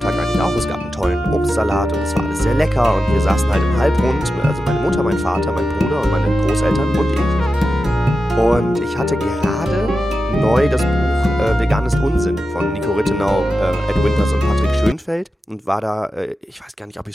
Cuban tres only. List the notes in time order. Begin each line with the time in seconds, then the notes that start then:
Already playing: A#3
0.12 F4
0.58 D4
1.03 F4
1.49 A#4
1.94 D4
2.39 C4
2.85 D#4
3.30 G#4
3.53 G#3
3.98 B3
4.21 A#4
4.66 F4
5.12 A#4
5.57 D4
6.03 C4
6.49 D#4
6.94 G#4
7.17 G#3
7.62 B3
7.84 A#4
8.30 F4
8.75 A#4
9.21 D#4
9.66 C4
10.11 D#4
10.56 G#4
10.79 G#3
11.24 B3
11.47 A#4
11.92 F4
12.37 A#4
12.82 D4
13.28 C4
13.73 D#4
14.18 G#4
14.41 G#3
14.86 B3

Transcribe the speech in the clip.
Tag eigentlich auch. Es gab einen tollen Obstsalat und es war alles sehr lecker und wir saßen halt im Halbrund, also meine Mutter, mein Vater, mein Bruder und meine Großeltern und ich. Und ich hatte gerade neu das Buch äh, Vegan ist Unsinn von Nico Rittenau, äh, Ed Winters und Patrick Schönfeld und war da, äh, ich weiß gar nicht, ob ich